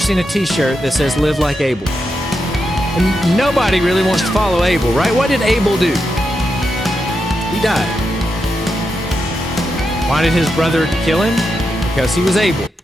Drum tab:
CC |------------x---|x---------------|----------------|----------------|
HH |o-o-o-o-o-o-----|--o-o-o-o-o-o-o-|o-o-o-o-o-o-o-o-|o-o-o-o-o-o-o-o-|
SD |----o--o--------|----o-------o---|----o-------o---|----o-------o---|
BD |o-------o-o-o---|o-----o-o-o-----|o-----o-o-o-----|o-----o-o-o-----|

CC |----------------|x---------------|----------------|
HH |o-o-o-o-o-o-o-o-|--o-o-o-o-o-o-o-|o-o-o-o-o-o-o-o-|
SD |----o-------o---|----o-------o---|----o-------o---|
BD |o-----o-o-o-----|o-----o-o-o-----|o-----o-o-o-----|